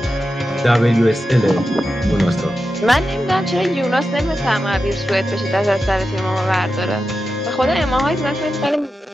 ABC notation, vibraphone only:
X:1
M:4/4
L:1/8
Q:1/4=83
K:Bbm
V:1 name="Vibraphone"
d z2 d z d z2 | d z d z2 d z d | z2 c z c z2 c |]